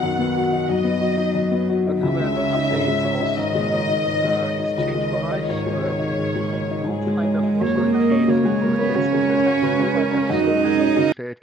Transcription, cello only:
0, 0, Header, 1, 2, 480
1, 0, Start_track
1, 0, Tempo, 670391
1, 1448, Time_signature, 4, 2, 24, 8
1, 2415, Tempo, 705882
1, 5295, Tempo, 671141
1, 7808, End_track
2, 0, Start_track
2, 0, Title_t, "Cello"
2, 0, Program_c, 0, 42
2, 26, Note_on_c, 0, 51, 46
2, 495, Note_on_c, 0, 54, 51
2, 506, Note_off_c, 0, 51, 0
2, 727, Note_off_c, 0, 54, 0
2, 731, Note_on_c, 0, 54, 50
2, 1452, Note_on_c, 0, 49, 54
2, 1463, Note_off_c, 0, 54, 0
2, 2415, Note_on_c, 0, 51, 42
2, 2425, Note_off_c, 0, 49, 0
2, 3358, Note_off_c, 0, 51, 0
2, 3363, Note_on_c, 0, 51, 45
2, 4785, Note_off_c, 0, 51, 0
2, 4812, Note_on_c, 0, 56, 51
2, 5305, Note_on_c, 0, 58, 69
2, 5316, Note_off_c, 0, 56, 0
2, 5902, Note_on_c, 0, 56, 55
2, 5913, Note_off_c, 0, 58, 0
2, 6023, Note_on_c, 0, 58, 52
2, 6034, Note_off_c, 0, 56, 0
2, 6138, Note_off_c, 0, 58, 0
2, 6142, Note_on_c, 0, 59, 57
2, 6261, Note_on_c, 0, 61, 74
2, 6271, Note_off_c, 0, 59, 0
2, 7222, Note_on_c, 0, 63, 82
2, 7232, Note_off_c, 0, 61, 0
2, 7808, Note_off_c, 0, 63, 0
2, 7808, End_track
0, 0, End_of_file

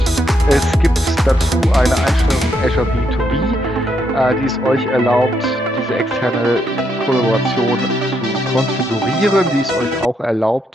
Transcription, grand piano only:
0, 0, Header, 1, 2, 480
1, 0, Start_track
1, 0, Key_signature, 0, "minor"
1, 0, Tempo, 447761
1, 789, Time_signature, 4, 2, 24, 8
1, 10775, End_track
2, 0, Start_track
2, 0, Title_t, "Grand piano"
2, 0, Program_c, 0, 0
2, 0, Note_on_c, 0, 71, 93
2, 212, Note_off_c, 0, 71, 0
2, 309, Note_on_c, 0, 68, 89
2, 933, Note_off_c, 0, 68, 0
2, 1987, Note_on_c, 0, 64, 93
2, 2612, Note_off_c, 0, 64, 0
2, 2708, Note_on_c, 0, 69, 88
2, 3332, Note_off_c, 0, 69, 0
2, 3429, Note_on_c, 0, 72, 77
2, 4053, Note_off_c, 0, 72, 0
2, 4148, Note_on_c, 0, 71, 80
2, 4772, Note_off_c, 0, 71, 0
2, 5828, Note_on_c, 0, 72, 85
2, 6452, Note_off_c, 0, 72, 0
2, 6549, Note_on_c, 0, 72, 91
2, 7173, Note_off_c, 0, 72, 0
2, 7269, Note_on_c, 0, 76, 84
2, 7893, Note_off_c, 0, 76, 0
2, 7988, Note_on_c, 0, 79, 82
2, 8612, Note_off_c, 0, 79, 0
2, 9668, Note_on_c, 0, 79, 81
2, 10292, Note_off_c, 0, 79, 0
2, 10387, Note_on_c, 0, 71, 88
2, 10775, Note_off_c, 0, 71, 0
2, 10775, End_track
0, 0, End_of_file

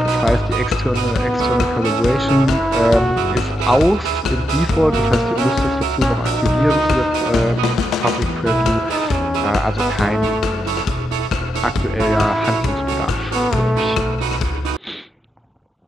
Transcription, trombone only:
0, 0, Header, 1, 2, 480
1, 0, Start_track
1, 0, Key_signature, 4, "major"
1, 0, Tempo, 441826
1, 1262, Time_signature, 4, 2, 24, 8
1, 16044, End_track
2, 0, Start_track
2, 0, Title_t, "Trombone"
2, 0, Program_c, 0, 57
2, 0, Note_on_c, 0, 63, 105
2, 791, Note_off_c, 0, 63, 0
2, 1278, Note_on_c, 0, 59, 94
2, 2011, Note_on_c, 0, 61, 83
2, 2028, Note_off_c, 0, 59, 0
2, 2225, Note_off_c, 0, 61, 0
2, 2236, Note_on_c, 0, 61, 96
2, 2712, Note_on_c, 0, 64, 104
2, 2728, Note_off_c, 0, 61, 0
2, 3179, Note_off_c, 0, 64, 0
2, 3186, Note_on_c, 0, 66, 101
2, 3629, Note_off_c, 0, 66, 0
2, 5107, Note_on_c, 0, 58, 99
2, 5848, Note_on_c, 0, 61, 120
2, 5865, Note_off_c, 0, 58, 0
2, 6322, Note_off_c, 0, 61, 0
2, 6538, Note_on_c, 0, 61, 102
2, 6655, Note_off_c, 0, 61, 0
2, 6793, Note_on_c, 0, 63, 123
2, 8408, Note_off_c, 0, 63, 0
2, 9198, Note_on_c, 0, 64, 108
2, 9643, Note_off_c, 0, 64, 0
2, 9682, Note_on_c, 0, 63, 94
2, 9901, Note_on_c, 0, 61, 84
2, 9917, Note_off_c, 0, 63, 0
2, 10377, Note_off_c, 0, 61, 0
2, 10644, Note_on_c, 0, 59, 102
2, 10741, Note_off_c, 0, 59, 0
2, 10866, Note_on_c, 0, 57, 103
2, 11559, Note_off_c, 0, 57, 0
2, 13044, Note_on_c, 0, 64, 113
2, 13697, Note_off_c, 0, 64, 0
2, 13753, Note_on_c, 0, 61, 90
2, 14193, Note_off_c, 0, 61, 0
2, 14485, Note_on_c, 0, 59, 107
2, 14704, Note_on_c, 0, 57, 98
2, 14721, Note_off_c, 0, 59, 0
2, 15445, Note_off_c, 0, 57, 0
2, 16044, End_track
0, 0, End_of_file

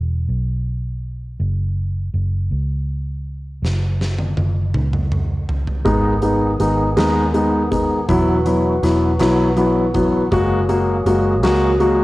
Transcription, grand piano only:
0, 0, Header, 1, 2, 480
1, 0, Start_track
1, 0, Tempo, 742574
1, 909, Time_signature, 6, 3, 24, 8
1, 7779, End_track
2, 0, Start_track
2, 0, Title_t, "Grand piano"
2, 0, Program_c, 0, 0
2, 3780, Note_on_c, 0, 56, 75
2, 3783, Note_on_c, 0, 59, 64
2, 3783, Note_on_c, 0, 63, 74
2, 3954, Note_off_c, 0, 56, 0
2, 3955, Note_off_c, 0, 59, 0
2, 3955, Note_off_c, 0, 63, 0
2, 4022, Note_on_c, 0, 56, 55
2, 4023, Note_on_c, 0, 59, 53
2, 4026, Note_on_c, 0, 63, 59
2, 4195, Note_off_c, 0, 56, 0
2, 4195, Note_off_c, 0, 59, 0
2, 4196, Note_off_c, 0, 63, 0
2, 4264, Note_on_c, 0, 56, 54
2, 4268, Note_on_c, 0, 59, 51
2, 4270, Note_on_c, 0, 63, 64
2, 4436, Note_off_c, 0, 56, 0
2, 4437, Note_off_c, 0, 59, 0
2, 4438, Note_off_c, 0, 63, 0
2, 4503, Note_on_c, 0, 56, 81
2, 4504, Note_on_c, 0, 59, 64
2, 4507, Note_on_c, 0, 63, 78
2, 4675, Note_off_c, 0, 56, 0
2, 4675, Note_off_c, 0, 59, 0
2, 4677, Note_off_c, 0, 63, 0
2, 4743, Note_on_c, 0, 56, 65
2, 4747, Note_on_c, 0, 63, 68
2, 4748, Note_on_c, 0, 59, 61
2, 4915, Note_off_c, 0, 56, 0
2, 4917, Note_off_c, 0, 59, 0
2, 4917, Note_off_c, 0, 63, 0
2, 4984, Note_on_c, 0, 56, 50
2, 4984, Note_on_c, 0, 59, 47
2, 4987, Note_on_c, 0, 63, 57
2, 5156, Note_off_c, 0, 56, 0
2, 5156, Note_off_c, 0, 59, 0
2, 5157, Note_off_c, 0, 63, 0
2, 5225, Note_on_c, 0, 54, 77
2, 5226, Note_on_c, 0, 59, 63
2, 5228, Note_on_c, 0, 64, 81
2, 5396, Note_off_c, 0, 54, 0
2, 5396, Note_off_c, 0, 59, 0
2, 5398, Note_off_c, 0, 64, 0
2, 5466, Note_on_c, 0, 54, 62
2, 5469, Note_on_c, 0, 59, 52
2, 5470, Note_on_c, 0, 64, 64
2, 5637, Note_off_c, 0, 54, 0
2, 5638, Note_off_c, 0, 59, 0
2, 5638, Note_off_c, 0, 64, 0
2, 5705, Note_on_c, 0, 54, 57
2, 5708, Note_on_c, 0, 59, 56
2, 5709, Note_on_c, 0, 64, 67
2, 5876, Note_off_c, 0, 54, 0
2, 5877, Note_off_c, 0, 59, 0
2, 5878, Note_off_c, 0, 64, 0
2, 5943, Note_on_c, 0, 54, 80
2, 5945, Note_on_c, 0, 59, 65
2, 5948, Note_on_c, 0, 64, 85
2, 6115, Note_off_c, 0, 54, 0
2, 6116, Note_off_c, 0, 59, 0
2, 6118, Note_off_c, 0, 64, 0
2, 6181, Note_on_c, 0, 54, 66
2, 6187, Note_on_c, 0, 59, 62
2, 6187, Note_on_c, 0, 64, 73
2, 6354, Note_off_c, 0, 54, 0
2, 6357, Note_off_c, 0, 59, 0
2, 6357, Note_off_c, 0, 64, 0
2, 6425, Note_on_c, 0, 54, 61
2, 6427, Note_on_c, 0, 59, 57
2, 6427, Note_on_c, 0, 64, 59
2, 6596, Note_off_c, 0, 54, 0
2, 6597, Note_off_c, 0, 59, 0
2, 6597, Note_off_c, 0, 64, 0
2, 6669, Note_on_c, 0, 56, 80
2, 6672, Note_on_c, 0, 58, 69
2, 6673, Note_on_c, 0, 66, 90
2, 6838, Note_off_c, 0, 56, 0
2, 6839, Note_off_c, 0, 58, 0
2, 6839, Note_off_c, 0, 66, 0
2, 6907, Note_on_c, 0, 56, 60
2, 6909, Note_on_c, 0, 58, 64
2, 6911, Note_on_c, 0, 66, 70
2, 7077, Note_off_c, 0, 56, 0
2, 7078, Note_off_c, 0, 58, 0
2, 7079, Note_off_c, 0, 66, 0
2, 7151, Note_on_c, 0, 56, 67
2, 7151, Note_on_c, 0, 66, 72
2, 7152, Note_on_c, 0, 58, 59
2, 7318, Note_off_c, 0, 56, 0
2, 7318, Note_off_c, 0, 66, 0
2, 7319, Note_off_c, 0, 58, 0
2, 7388, Note_on_c, 0, 56, 73
2, 7391, Note_on_c, 0, 58, 74
2, 7392, Note_on_c, 0, 66, 97
2, 7557, Note_off_c, 0, 56, 0
2, 7558, Note_off_c, 0, 58, 0
2, 7559, Note_off_c, 0, 66, 0
2, 7626, Note_on_c, 0, 56, 69
2, 7630, Note_on_c, 0, 58, 69
2, 7630, Note_on_c, 0, 66, 75
2, 7779, Note_off_c, 0, 56, 0
2, 7779, Note_off_c, 0, 58, 0
2, 7779, Note_off_c, 0, 66, 0
2, 7779, End_track
0, 0, End_of_file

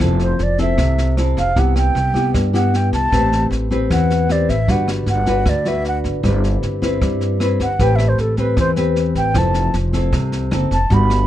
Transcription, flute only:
0, 0, Header, 1, 2, 480
1, 0, Start_track
1, 0, Tempo, 389105
1, 14, Time_signature, 4, 2, 24, 8
1, 13899, End_track
2, 0, Start_track
2, 0, Title_t, "Flute"
2, 0, Program_c, 0, 73
2, 281, Note_on_c, 0, 72, 74
2, 530, Note_on_c, 0, 74, 73
2, 549, Note_off_c, 0, 72, 0
2, 752, Note_off_c, 0, 74, 0
2, 758, Note_on_c, 0, 76, 77
2, 1417, Note_off_c, 0, 76, 0
2, 1710, Note_on_c, 0, 77, 82
2, 1964, Note_on_c, 0, 78, 72
2, 1983, Note_off_c, 0, 77, 0
2, 2181, Note_off_c, 0, 78, 0
2, 2189, Note_on_c, 0, 79, 89
2, 2852, Note_off_c, 0, 79, 0
2, 3150, Note_on_c, 0, 78, 84
2, 3406, Note_on_c, 0, 79, 82
2, 3424, Note_off_c, 0, 78, 0
2, 3615, Note_off_c, 0, 79, 0
2, 3622, Note_on_c, 0, 81, 90
2, 4289, Note_off_c, 0, 81, 0
2, 4839, Note_on_c, 0, 78, 80
2, 5325, Note_on_c, 0, 74, 77
2, 5344, Note_off_c, 0, 78, 0
2, 5546, Note_on_c, 0, 76, 82
2, 5564, Note_off_c, 0, 74, 0
2, 5807, Note_on_c, 0, 78, 75
2, 5825, Note_off_c, 0, 76, 0
2, 6030, Note_off_c, 0, 78, 0
2, 6289, Note_on_c, 0, 78, 80
2, 6773, Note_on_c, 0, 74, 73
2, 6791, Note_off_c, 0, 78, 0
2, 7007, Note_on_c, 0, 76, 86
2, 7025, Note_off_c, 0, 74, 0
2, 7230, Note_off_c, 0, 76, 0
2, 7254, Note_on_c, 0, 78, 75
2, 7386, Note_off_c, 0, 78, 0
2, 9405, Note_on_c, 0, 78, 85
2, 9660, Note_on_c, 0, 79, 94
2, 9678, Note_off_c, 0, 78, 0
2, 9816, Note_on_c, 0, 76, 80
2, 9835, Note_off_c, 0, 79, 0
2, 9975, Note_on_c, 0, 72, 71
2, 9994, Note_off_c, 0, 76, 0
2, 10121, Note_on_c, 0, 69, 75
2, 10139, Note_off_c, 0, 72, 0
2, 10338, Note_off_c, 0, 69, 0
2, 10346, Note_on_c, 0, 71, 81
2, 10563, Note_off_c, 0, 71, 0
2, 10605, Note_on_c, 0, 72, 87
2, 10739, Note_off_c, 0, 72, 0
2, 11317, Note_on_c, 0, 79, 87
2, 11572, Note_on_c, 0, 81, 81
2, 11591, Note_off_c, 0, 79, 0
2, 12033, Note_off_c, 0, 81, 0
2, 13240, Note_on_c, 0, 81, 84
2, 13493, Note_on_c, 0, 83, 86
2, 13512, Note_off_c, 0, 81, 0
2, 13899, Note_off_c, 0, 83, 0
2, 13899, End_track
0, 0, End_of_file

